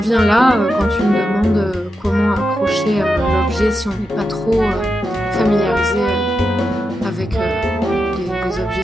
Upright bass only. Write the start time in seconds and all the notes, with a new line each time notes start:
Already playing: D#2
0.18 F2
0.37 muted upright bass stroke
0.49 F#2
0.81 D2
0.99 muted upright bass stroke
1.11 D#2
1.42 F2
1.74 F#2
2.04 F2
2.35 G#2
2.66 F#2
2.97 F2
3.27 D#2
3.59 C#2
3.90 A#1
4.09 muted upright bass stroke
4.21 F1
4.52 F#1
4.83 G#1
5.03 muted upright bass stroke
5.14 A#1
5.45 C#2
5.76 D#2
6.07 E2
6.39 F#2
6.70 G2
7.01 A2
7.32 D2
7.63 E2
7.94 C#2
8.24 B1
8.54 A1
8.75 muted upright bass stroke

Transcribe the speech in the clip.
vient là euh, quand tu me demandes euh, comment approcher euh, l'objet si on n'est pas trop familiarisé avec des, objets